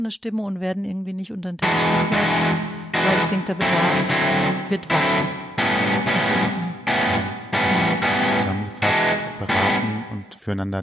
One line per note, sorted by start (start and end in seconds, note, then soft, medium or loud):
1.63 2.00 E3 medium
1.63 2.00 G#3 medium
1.63 2.00 D4 medium
1.63 2.01 F#4 medium
2.12 2.49 E3 medium
2.12 2.50 G#3 medium
2.12 2.50 D4 medium
2.12 2.50 F#4 medium
2.94 3.22 E3 medium
2.94 3.22 G#3 medium
2.94 3.22 D4 medium
2.94 3.21 F#4 medium
3.61 3.98 D3 medium
3.61 3.98 F#3 medium
3.61 3.98 C4 medium
3.61 3.98 E4 medium
4.09 4.47 D3 medium
4.09 4.47 F#3 medium
4.09 4.47 C4 medium
4.09 4.47 E4 medium
4.90 5.19 D3 medium
4.90 5.19 F#3 medium
4.90 5.18 C4 medium
4.90 5.18 E4 medium
5.58 5.94 A2 medium
5.58 5.95 G3 medium
5.58 5.95 B3 medium
5.58 5.95 C#4 medium
6.06 6.43 A2 medium
6.06 6.44 G3 medium
6.06 6.44 B3 medium
6.06 6.44 C#4 medium
6.87 7.15 A2 medium
6.87 7.15 G3 medium
6.87 7.15 B3 medium
6.87 7.14 C#4 medium
7.53 7.90 A2 medium
7.53 7.90 G3 medium
7.53 7.91 B3 medium
7.53 7.91 C#4 medium
8.02 8.39 A2 medium
8.02 8.39 G3 medium
8.02 8.39 B3 medium
8.02 8.39 C#4 medium
8.83 9.10 E3 medium
8.83 9.10 G#3 medium
8.83 9.10 D4 medium
8.83 9.10 F#4 medium
9.49 9.74 A2 medium
9.49 9.74 G3 loud
9.49 9.74 B3 medium
9.49 9.75 C#4 loud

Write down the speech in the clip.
eine Stimme und werden irgendwie nicht unter den Teppich gekehrt, weil ich denke, der Bedarf wird wachsen. Auf jeden Fall. Mhm. Also mhm. zusammengefasst beraten und füreinander